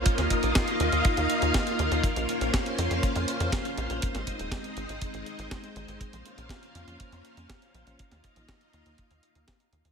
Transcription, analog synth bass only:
\new Staff \with { instrumentName = "Analog synth bass" } { \clef bass \time 4/4 \key bes \minor \tempo 4 = 121 r16 ees,16 r16 bes,,16 r8 ees,16 ees,16 r16 ees,16 r16 ees,16 r8 ees,16 ees,16 | r16 bes,,16 r16 bes,,16 r8 f,16 f,16 r16 f,16 r16 f,16 r8 bes,,16 bes,,16 | r16 aes,,16 r16 ees,,16 r8 aes,,16 aes,,16 r16 aes,,16 r16 aes,,16 r8 aes,,16 aes,,16 | r16 bes,,16 r16 bes,,16 r8 f,16 f,16 r16 f,16 r16 f,16 r8 bes,,16 bes,,16 |
r16 ees,16 r16 bes,,16 r8 ees,16 ees,16 r16 ees,16 r16 ees,16 r8 ees,16 ees,16 | }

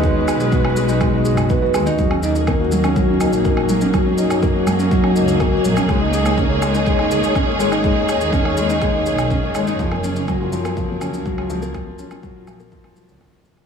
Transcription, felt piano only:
\new Staff \with { instrumentName = "Felt piano" } { \time 4/4 \key dis \phrygian \tempo 4 = 123 gis16 dis'16 gis'16 gis'16 b16 b'16 gis16 dis'16 gis16 dis'16 gis'16 gis'16 b16 b'16 gis16 dis'16 | fis16 cis'16 dis'16 dis'16 ais16 fis'16 fis16 cis'16 fis16 cis'16 dis'16 dis'16 ais16 fis'16 fis16 cis'16 | fis16 cis'16 dis'16 dis'16 ais16 fis'16 fis16 cis'16 fis16 cis'16 dis'16 dis'16 ais16 fis'16 fis16 cis'16 | gis16 dis'16 gis'16 gis'16 cis'16 cis''16 gis16 dis'16 gis16 dis'16 gis'16 gis'16 cis'16 cis''16 gis16 dis'16 |
gis16 dis'16 gis'16 gis'16 cis'16 cis''16 gis16 dis'16 gis16 dis'16 gis'16 gis'16 cis'16 cis''16 gis16 dis'16 | eis16 ais16 cis'16 cis'16 fis16 eis'16 eis16 ais16 eis16 ais16 cis'16 cis'16 fis16 eis'16 eis16 ais16 | eis16 ais16 cis'16 cis'16 fis16 eis'16 eis16 ais16 eis16 ais16 fis16 fis'16 ais16 eis16 ais16 ais'16 | }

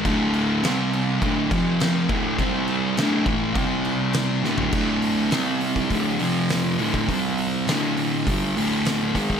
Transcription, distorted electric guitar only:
\new Staff \with { instrumentName = "Distorted electric guitar" } { \clef bass \time 4/4 \key c \lydian \tempo 4 = 102 <d, a, d>4 <c g c'>4 <d, a, d>8 <f, c f>4 <d, a, d>8 | <c g c'>4 <d, a, d>8 <a, e a>8 <c g c'>4. <d, a, d>8 | <d, a, d>4 <c g c'>4 <d, a, d>8 <f, c f>4 <d, a, d>8 | <c g c'>4 <d, a, d>4 <g, d g>8 <d, a, d>4 <gis, ees gis>8 | }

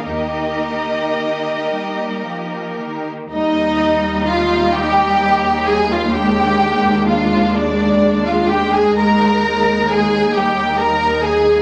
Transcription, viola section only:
\new Staff \with { instrumentName = "Viola section" } { \time 6/8 \key ees \major \tempo 4. = 43 << { ees'2. | ees'2. | d'2. | ees'2. | } \\ { bes2. | g2. | aes2.~ | aes4. g4. | } >> }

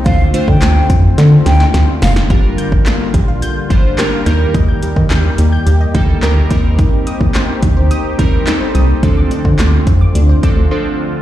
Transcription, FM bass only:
\new Staff \with { instrumentName = "FM bass" } { \clef bass \time 4/4 \key g \minor \tempo 4 = 107 d,8 r16 d16 d,8 f,8 d8 d,8 d,16 r16 f,,8 | g,,8 r16 g,,16 r8 bes,,8. r16 g,,8 r8 ees,8 | ees,8 r16 ees16 ees,8 ees,8 ees,8 d,8 d,8 ees,8~ | ees,8 r16 ees,16 r8 d,8. r16 ees,8 r8 c,8 |
d,8 r16 d16 d,8 f,8 d,8 d,16 d,16 r4 | }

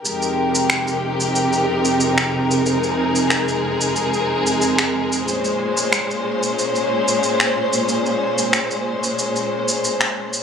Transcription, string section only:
\new Staff \with { instrumentName = "String section" } { \time 4/4 \key f \minor \tempo 4 = 92 << { <f, c aes ees' bes'>1~ | <f, c aes ees' bes'>1 | <bes, c''>1~ | <bes, c''>1 | } \\ { g'1 | aes'1 | des'1~ | des'1 | } >> }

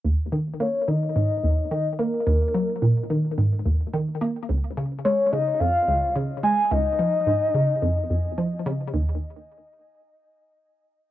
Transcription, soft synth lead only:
\new Staff \with { instrumentName = "Soft synth lead" } { \time 4/4 \key des \mixolydian \tempo 4 = 108 r4 des''8 ees''4. ees''8 bes'8~ | bes'2~ bes'8 r4. | r4 des''8 ees''8 f''4 r8 aes''8 | ees''2. r4 |
r1 | }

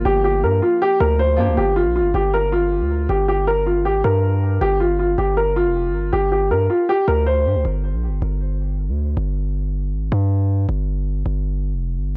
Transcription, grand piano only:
\new Staff \with { instrumentName = "Grand piano" } { \time 4/4 \key g \minor \tempo 4 = 158 g'8 g'8 bes'8 f'8 g'8 bes'8 c''4 | g'8 f'8 f'8 g'8 bes'8 f'4. | g'8 g'8 bes'8 f'8 g'8 bes'4. | g'8 f'8 f'8 g'8 bes'8 f'4. |
g'8 g'8 bes'8 f'8 g'8 bes'8 c''4 | r1 | r1 | r1 | }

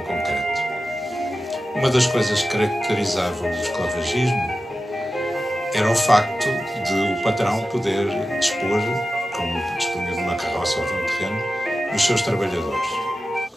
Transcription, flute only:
\new Staff \with { instrumentName = "Flute" } { \time 4/4 \key bes \dorian \tempo 4 = 142 f''2. r4 | ees''8 ees''4 g''8 aes''8 f''8 r4 | ees''8 ees''4 g''8 aes''8 g''8 r4 | c''8 c''4 ees''4 f''8 ees''8 f''8~ |
f''2. r8 ees''8 | f''2 bes''8 aes''8 g''8 g''8 | f''8 f''8 c''2~ c''8 ees''8 | f''4. r8 c'''4 r8 g''8 | }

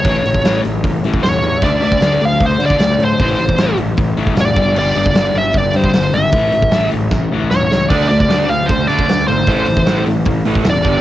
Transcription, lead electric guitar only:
\new Staff \with { instrumentName = "Lead electric guitar" } { \time 4/4 \key a \phrygian \tempo 4 = 153 cis''4. r4. cis''4 | d''8 d''4 f''8 c''8 d''4 c''8~ | c''4. r4. d''4 | d''8 d''4 e''8 d''8 c''4 e''8~ |
e''4. r4. cis''4 | d''8 d''4 f''8 c''8 d''4 c''8~ | c''4. r4. d''4 | }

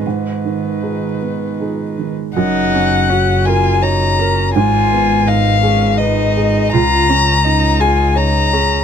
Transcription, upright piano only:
\new Staff \with { instrumentName = "Upright piano" } { \time 3/4 \key gis \dorian \tempo 4 = 82 gis,8 dis8 <dis' gis'>8 b8 <dis' gis'>8 dis8 | fis,8 cis'8 fis'8 ais'8 cis''8 ais'8 | gis,8 b8 dis'8 gis'8 b'8 gis'8 | cis,8 cis'8 dis'8 gis'8 cis''8 gis'8 | }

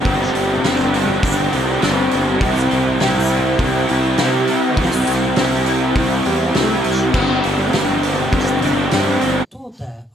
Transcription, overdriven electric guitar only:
\new Staff \with { instrumentName = "Overdriven electric guitar" } { \time 4/4 \key c \major \tempo 4 = 101 <g, d g c' d' g'>4 <g c' d' g'>4 <g, d g c' d' g'>8 <g c' d' g'>8 <g c' d' g'>4 | <c g c' e' g'>4 <g c' e' g'>4 <c g c' e' g'>8 <c' e' g'>8 <g c' e' g'>4 | <c g c' e' g'>4 <g c' e' g'>4 <c g c' e' g'>8 <c' e' g'>8 <g c' e' g'>4 | <g, d g c' d' g'>4 <g c' d' g'>4 <g, d g c' d' g'>8 <g c' d' g'>8 <g c' d' g'>4 | }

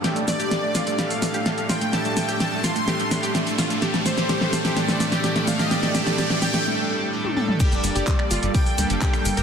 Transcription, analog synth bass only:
\new Staff \with { instrumentName = "Analog synth bass" } { \clef bass \time 4/4 \key d \phrygian \tempo 4 = 127 r16 a,,16 a,,16 a,,16 r8 a,,16 a,,16 r8 f,16 a,,16 r8 a,,16 a,,16 | r16 a,,16 a,,16 a,16 r8 a,,16 a,,16 r8 a,16 g,,16 r8 a,,16 a,,16 | r8 a,,16 a,,16 r8 a,,16 r8. f,16 a,,16 r4 | r8. a,16 r8 a,,16 r2 r16 |
r16 g,,16 g,,16 g,,16 r8 g,,16 g,,16 r8 d,16 g,,16 r8 g,,16 g,,16 | }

